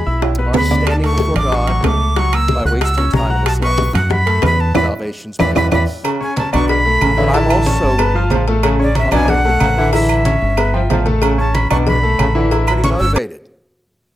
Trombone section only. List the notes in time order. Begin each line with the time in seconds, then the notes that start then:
6.04 C#3
6.53 B2
7.01 C#3
7.17 D3
8.14 F3
8.30 F3
8.63 C#3
9.12 B2
9.60 C#3
9.77 D3
10.73 F3
10.90 F3
11.22 C#3
11.70 B2
12.19 C#3
12.35 D3